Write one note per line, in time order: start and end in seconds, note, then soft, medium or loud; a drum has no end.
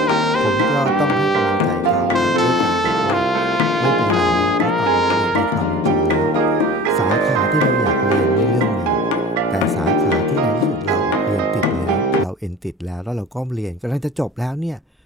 0.00 0.51 D#2 medium
0.08 0.33 D#3 medium
0.08 0.51 G3 medium
0.08 0.33 A#3 medium
0.08 0.33 C4 medium
0.08 0.51 G4 medium
0.08 0.33 G4 medium
0.08 0.36 A#4 loud
0.08 0.51 G5 medium
0.08 high bongo medium
0.35 0.59 A#3 medium
0.35 0.59 C4 medium
0.35 0.58 G4 medium
0.35 0.84 C5 loud
0.35 high bongo soft
0.60 1.07 D#3 soft
0.60 0.80 A#3 medium
0.60 1.08 A#3 soft
0.60 1.09 C4 medium
0.60 1.09 G4 soft
0.60 0.80 A#4 medium
0.60 0.81 C5 medium
0.60 high bongo medium
0.60 claves medium
0.84 1.55 G2 loud
0.84 1.26 G3 medium
0.84 1.26 G4 medium
0.84 1.81 G4 medium
0.84 1.26 G5 medium
0.84 high bongo soft
1.09 muted nylon-string guitar stroke medium
1.09 high bongo medium
1.35 1.76 A#3 medium
1.35 1.76 A#4 medium
1.35 1.76 C5 medium
1.35 claves medium
1.59 2.78 F2 medium
1.59 1.83 D#3 medium
1.59 1.83 A#3 medium
1.59 1.83 C4 soft
1.59 1.82 G4 medium
1.59 high bongo medium
1.59 low bongo medium
1.84 2.26 F3 medium
1.84 2.09 A#3 medium
1.84 2.08 C4 medium
1.84 2.26 F4 medium
1.84 2.08 G4 medium
1.84 2.26 F5 medium
1.84 high bongo soft
2.09 2.33 C3 medium
2.09 2.34 D#3 medium
2.09 2.34 A3 medium
2.09 2.33 C4 medium
2.09 2.33 F4 medium
2.09 high bongo medium
2.09 claves medium
2.14 2.35 C5 loud
2.34 2.57 D#3 medium
2.34 2.58 A3 medium
2.34 2.76 A3 medium
2.34 2.58 C4 medium
2.34 2.58 F4 medium
2.34 2.76 A4 medium
2.34 3.14 A4 loud
2.34 2.77 C5 medium
2.58 3.08 D#3 soft
2.58 3.08 A3 medium
2.58 3.08 C4 medium
2.58 3.08 F4 soft
2.58 high bongo medium
2.84 3.56 C2 loud
2.84 3.26 F3 medium
2.84 3.26 F4 medium
2.84 3.26 F5 medium
2.84 claves medium
3.08 muted nylon-string guitar stroke medium
3.08 high bongo medium
3.12 4.11 F4 loud
3.35 3.76 A3 medium
3.35 3.76 A4 medium
3.35 3.76 C5 medium
3.59 4.78 A#1 loud
3.59 3.83 D#3 medium
3.59 3.83 A3 medium
3.59 3.82 C4 medium
3.59 3.81 F4 medium
3.59 high bongo medium
3.59 low bongo medium
3.59 claves medium
3.83 4.08 D#3 medium
3.83 4.05 G#3 medium
3.83 4.08 A3 medium
3.83 4.08 C4 medium
3.83 4.08 F4 medium
3.83 4.05 G#4 medium
3.83 4.05 G#5 medium
4.08 4.33 F3 medium
4.08 4.33 G#3 medium
4.08 4.51 G#3 medium
4.08 4.33 D4 medium
4.08 4.33 F4 medium
4.08 4.51 G#4 medium
4.08 4.57 G#4 loud
4.08 4.51 G#5 medium
4.08 high bongo medium
4.34 4.59 G#3 medium
4.34 4.59 D4 medium
4.34 4.59 F4 medium
4.34 high bongo soft
4.59 5.09 F3 medium
4.59 5.09 G#3 soft
4.59 5.09 D4 soft
4.59 4.81 D4 medium
4.59 5.10 F4 medium
4.59 5.81 A#4 loud
4.59 4.81 D5 medium
4.59 4.81 F5 medium
4.59 high bongo medium
4.59 claves medium
4.85 5.30 F2 medium
4.85 5.27 G#3 medium
4.85 5.27 G#4 medium
4.85 5.27 G#5 medium
4.85 high bongo soft
5.10 muted nylon-string guitar stroke medium
5.10 high bongo medium
5.35 5.77 D4 medium
5.35 5.77 D5 medium
5.35 5.77 F5 medium
5.35 high bongo medium
5.35 claves medium
5.52 low bongo medium
5.59 6.79 D#2 medium
5.59 5.84 F3 soft
5.59 5.84 G#3 medium
5.59 5.84 D4 medium
5.59 5.83 F4 medium
5.84 6.06 G3 medium
5.84 6.10 G#3 medium
5.84 6.09 D4 medium
5.84 6.09 F4 medium
5.84 6.06 G4 medium
5.84 6.06 G5 medium
5.84 low bongo medium
6.09 6.34 D#3 medium
6.09 6.35 G3 medium
6.09 6.34 D#4 medium
6.09 6.33 F4 medium
6.09 6.34 A#4 medium
6.09 high bongo medium
6.09 claves medium
6.34 6.59 G3 medium
6.34 6.77 A#3 medium
6.34 6.59 D#4 medium
6.34 6.59 F4 medium
6.34 6.62 G#4 medium
6.34 6.77 A#4 medium
6.34 6.77 D#5 medium
6.59 7.08 D#3 medium
6.59 7.09 G3 medium
6.59 7.09 D#4 soft
6.59 7.09 F4 medium
6.59 6.87 G4 medium
6.59 high bongo medium
6.85 7.57 G#1 loud
6.85 7.07 G#3 medium
6.85 7.07 G#4 medium
6.85 7.12 A#4 medium
6.85 7.07 G#5 medium
6.85 claves medium
7.09 7.32 C4 medium
7.09 7.31 C5 medium
7.09 7.37 D5 loud
7.09 7.32 D#5 medium
7.09 muted nylon-string guitar stroke medium
7.09 high bongo medium
7.35 7.77 C4 medium
7.35 8.36 C5 loud
7.35 7.77 C5 medium
7.35 7.77 D#5 medium
7.60 8.80 C2 loud
7.60 7.85 D#3 medium
7.60 7.85 G#3 medium
7.60 7.85 C4 medium
7.60 7.85 G#4 medium
7.60 high bongo medium
7.60 low bongo medium
7.60 claves medium
7.86 8.07 G3 medium
7.86 8.11 G#3 medium
7.86 8.11 C4 medium
7.86 8.07 G4 medium
7.86 8.10 G#4 medium
7.86 8.07 G5 medium
8.10 8.35 C3 medium
8.10 8.36 D#3 medium
8.10 8.52 G3 medium
8.10 8.36 A#3 medium
8.10 8.36 C4 medium
8.10 8.52 G4 medium
8.10 8.36 G4 medium
8.10 8.53 G5 medium
8.10 high bongo medium
8.37 8.60 D#3 medium
8.37 8.61 A#3 medium
8.37 8.61 C4 medium
8.37 8.61 G4 medium
8.37 high bongo soft
8.60 9.11 D#3 soft
8.60 8.81 A#3 medium
8.60 9.11 A#3 soft
8.60 9.11 C4 medium
8.60 9.11 G4 medium
8.60 8.82 A#4 medium
8.60 8.82 C5 medium
8.60 high bongo medium
8.60 claves medium
8.86 9.58 A#1 loud
8.86 9.27 G#3 medium
8.86 9.28 G#5 medium
8.86 high bongo soft
9.11 muted nylon-string guitar stroke medium
9.11 high bongo medium
9.36 9.78 D4 medium
9.36 9.78 D5 medium
9.36 9.78 F5 medium
9.36 claves medium
9.61 10.54 D#2 loud
9.61 9.86 F3 medium
9.61 9.86 G#3 medium
9.61 9.86 D4 medium
9.61 9.85 F4 soft
9.61 high bongo medium
9.61 low bongo medium
9.86 10.28 G3 medium
9.86 10.11 G#3 medium
9.86 10.11 D4 medium
9.86 10.11 F4 medium
9.86 10.28 G4 medium
9.86 10.29 G5 medium
9.86 high bongo soft
10.10 10.35 D#3 medium
10.10 10.35 G3 medium
10.10 10.35 D#4 medium
10.10 10.34 F4 medium
10.10 high bongo medium
10.10 claves medium
10.35 10.59 G3 medium
10.35 10.78 A#3 medium
10.35 10.60 D#4 medium
10.35 10.60 F4 medium
10.35 10.79 A#4 medium
10.35 10.79 D#5 medium
10.59 11.10 D#3 medium
10.59 11.11 G3 medium
10.59 11.11 D#4 medium
10.59 11.11 F4 medium
10.59 high bongo medium
10.87 11.59 G#1 loud
10.87 11.08 G#3 medium
10.87 11.08 G#4 loud
10.87 11.09 G#5 medium
10.87 claves medium
11.11 11.34 C4 medium
11.11 11.33 C5 medium
11.11 11.34 D#5 medium
11.11 muted nylon-string guitar stroke medium
11.11 high bongo medium
11.38 11.80 C4 medium
11.38 11.80 C5 medium
11.38 11.80 D#5 medium
11.62 12.24 C2 loud
11.62 11.87 D#3 soft
11.62 11.87 G#3 soft
11.62 11.87 C4 medium
11.62 11.86 G#4 medium
11.62 high bongo medium
11.62 low bongo medium
11.62 claves medium
11.87 12.09 G3 medium
11.87 12.13 G#3 medium
11.87 12.12 C4 medium
11.87 12.09 G4 medium
11.87 12.12 G#4 medium
11.87 12.10 G5 medium
12.12 12.24 C3 medium
12.12 12.24 D#3 medium
12.12 12.24 G3 medium
12.12 12.24 A#3 medium
12.12 12.24 C4 medium
12.12 12.24 G4 medium
12.12 12.24 G5 medium
12.12 high bongo medium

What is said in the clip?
ผมก็ต้องให้กำลังใจเขานะ ด้วยการบอกว่าไม่เป็นไรนะ เพราะตอนนี้เนี่ยในความเป็นจริงแล้วสาขาที่เราอยากเรียนนี่เรื่องหนึ่งแต่สาขาที่ในที่สุดเราเรียนติดแล้ว เราเอ็นติดแล้วแล้วเราก็เรียนกำลังจะจบแล้วเนี่ย